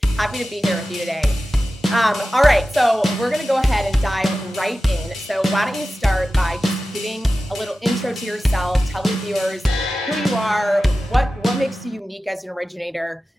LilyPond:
\new DrumStaff \with { instrumentName = "Drums" } \drummode { \time 4/4 \tempo 4 = 100 <hho bd>8 hho8 <hho sn>8 hho8 <hho bd>8 <hho bd>8 <hho sn>8 hho8 | <hho bd>8 hho8 <hho sn>8 hho8 <hho bd>8 <hho bd>8 <hho sn>8 hho8 | <hho bd>8 hho8 <hho sn>8 hho8 <hho bd>8 <hho bd>8 <hho sn>8 hho8 | <hho bd>8 hho8 <hho sn>8 hho8 <hho bd>8 <hho bd>8 <hho sn>8 hho8 |
<cymc bd>8. sn16 <hho sn>4 <hho bd>8 bd8 <hho sn>4 | }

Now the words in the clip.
Happy to be here with you today. Um, all right, so we're going to go ahead and dive right in. So, why don't you start by just giving a little intro to yourself, tell the viewers who you are, what what makes you unique as an originator.